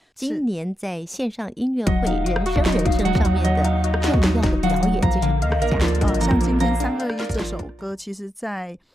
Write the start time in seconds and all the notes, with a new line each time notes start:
1.86 D#1 F#3 D#4 D#5 F#5, kick, closed hi-hat
2.07 D#4 F5, closed hi-hat
2.26 F#1 F#4 F5, closed hi-hat
2.36 cross-stick
2.41 D#1
2.46 F#4, closed hi-hat
2.56 D#1, kick
2.65 F#3 D#4 D#5, snare, clap, closed hi-hat
2.72 closed hi-hat
2.79 closed hi-hat
2.85 D#1 D#4 F5, kick, closed hi-hat
2.92 closed hi-hat
2.99 closed hi-hat
3.05 F#3 F#5, closed hi-hat
3.15 D#2, kick
3.25 F#3, closed hi-hat
3.44 F#3 D#5 F#5, closed hi-hat
3.64 D#4 F5, closed hi-hat
3.84 F#4 D#5, closed hi-hat
3.94 cross-stick
4.04 F#4, snare, clap, closed hi-hat
4.14 D#2, kick
4.23 F#3 D#4, snare, clap, closed hi-hat
4.43 D#1 D#4, kick, snare, closed hi-hat
4.63 F#3 F5 F#5, closed hi-hat
4.70 closed hi-hat
4.76 closed hi-hat
4.83 F#3 F#5, closed hi-hat
5.03 A#1 D3 F3 A#3 F5 A#5, kick, closed hi-hat
5.22 D3 F5, closed hi-hat
5.42 D2 D#5 F5, closed hi-hat
5.52 cross-stick
5.57 A#1
5.62 A#4 F5, closed hi-hat
5.71 D2, kick
5.81 F3 F4 D5, snare, clap, closed hi-hat
5.88 closed hi-hat
5.95 closed hi-hat
6.01 G#1 D4 D#5, kick, closed hi-hat
6.08 closed hi-hat
6.14 closed hi-hat
6.21 F3 A#5, closed hi-hat
6.31 A#1, kick
6.41 F3, closed hi-hat
6.60 F3 F5 A#5, closed hi-hat
6.80 D4 F5, closed hi-hat
7.00 D5 F5, closed hi-hat
7.10 cross-stick
7.19 A#4 F5, snare, clap, closed hi-hat
7.24 closed hi-hat
7.29 G#1, kick, closed hi-hat
7.34 closed hi-hat
7.39 F3 F4, snare, clap, closed hi-hat
7.59 A#1 D4, kick, closed hi-hat
7.69 cross-stick
7.79 F3 A#5, closed hi-hat
7.89 A#1, kick
7.98 F3, closed hi-hat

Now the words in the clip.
今年在线上音乐会《人生人生》上面的重要的表演，介绍给大家。呃，像今天三二一这首歌，其实在